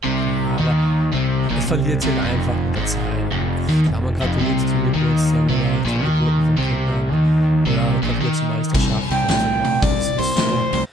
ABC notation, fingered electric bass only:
X:1
M:4/4
L:1/8
Q:"Swing" 1/4=110
K:Bblyd
V:1 name="Fingered electric bass" clef=bass
C,,2 _E,,2 C,, B,,, C,, C,, | F,,,2 _A,,,2 F,,, _E,, F,,, F,,, | C,,2 _E,,2 C,, B,,, E,,2 | C,,2 _E,,2 C,, B,,, z2 |
C,, C,, C,,2 C,, C,, B,, C,, |]